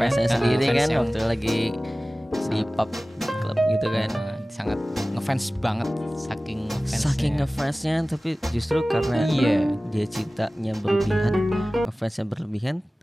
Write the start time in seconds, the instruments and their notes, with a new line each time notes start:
Already playing: upright bass B1
0.12 hollow-body jazz guitar C#5
0.34 snare
0.41 hollow-body jazz guitar G#4
0.59 upright bass C#2, brush sweep, snare
0.68 hollow-body jazz guitar A#4
1.19 snare
1.45 upright bass D#2, grand piano F#3 B3 C#4 D#4 A#4, snare, hi-hat pedal
2.31 upright bass F2, grand piano F3 G#3 C4 D#4 G4, brush sweep, snare
2.93 snare
3.19 upright bass G#2, snare, hi-hat pedal
3.28 hollow-body jazz guitar C5
3.57 hollow-body jazz guitar D#5
3.81 muted upright bass stroke
3.86 hollow-body jazz guitar C5
4.08 upright bass A#2, brush sweep, snare
4.15 hollow-body jazz guitar D5
4.65 grand piano F3 C4 D4 G#4 A#4, kick
4.96 upright bass G2, snare, hi-hat pedal
5.55 kick
5.82 upright bass D#2, grand piano D#3 G3 A#3 D4 F4, brush sweep, snare
6.70 upright bass C2, snare, hi-hat pedal
7.57 upright bass D2, brush sweep, snare
8.16 muted upright bass stroke
8.43 upright bass D#2, snare, hi-hat pedal
8.71 hollow-body jazz guitar A#4
8.90 hollow-body jazz guitar G4
9.02 kick, snare
9.15 hollow-body jazz guitar D#4
9.28 upright bass A#1, grand piano F3 G#3 A#3 D4 F4, brush sweep, snare
9.38 hollow-body jazz guitar D4
10.15 upright bass F#1, snare, hi-hat pedal
10.73 muted upright bass stroke, snare
10.88 hollow-body jazz guitar G3 G4
11.00 upright bass G#1, brush sweep, snare
11.10 hollow-body jazz guitar G#3 G#4
11.34 hollow-body jazz guitar F#3 F#4
11.52 hollow-body jazz guitar G#3 G#4
11.74 hollow-body jazz guitar A#3 A#4